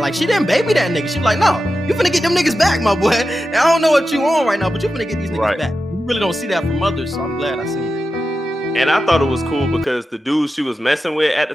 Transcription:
Already playing: B2 F#3 E4
0.17 F#3 D4
0.66 B2
1.16 F#2 F#3
1.65 F#2 B2
2.14 F#3
2.63 E2 E3 D4
3.13 B3
3.63 E3 E4
4.12 B3
4.61 A1 A3 D4
5.12 E2 A3
5.62 F1 A3
6.13 A3 D4
6.63 E1 E3
7.13 B3 F#4
7.62 E3 G4
8.12 B3 G4
8.63 E3
9.10 E1 B3 E4
9.60 F#1 E3

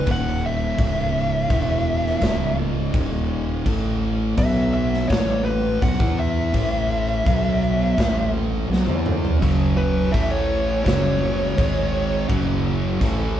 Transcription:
0.06 D#1 D#2 A#2 D#3, kick, crash
0.12 F#5
0.46 E5
0.79 C#1 C#2 G#2 C#3, kick, crash
1.50 E1 E2 B2 E3, kick, crash
2.07 snare
2.21 C#1 C#2 G#2 C#3, kick, snare, crash
2.93 D#1 D#2 A#2 D#3, kick, crash
3.65 A1 A2 E3 A3, kick, crash
4.37 B1 B2 F#3 B3 E5, kick, crash
4.74 E5
4.94 snare
5.09 A1 A2 E3 A3 C#5, kick, snare, crash
5.44 B4
5.81 B1 B2 F#3 F#5, kick, crash
5.99 E2 E3 B3 E4, kick
6.19 E5
6.54 A1 A2 E3 A3, kick, crash
7.24 B1 B2 F#3 B3, kick, crash
7.97 A1 A2 E3 A3, kick, snare, crash
8.69 B1 B2 F#3, snare
8.85 E2 E3 B3 E4, high tom
9.06 mid tom
9.25 floor tom
9.39 F#1 F#2 C#3 F#3, kick, crash
9.77 B4
10.12 A1 A2 E3 A3 E5, kick, crash
10.31 C#5
10.84 F#1 F#2 C#3 F#3 C#5, kick, crash
10.88 snare
11.57 G#1 G#2 D#3 G#3, kick, crash
12.29 F#1 F#2 C#3 F#3, kick, crash
13.00 A1 A2 E3 A3, kick, crash

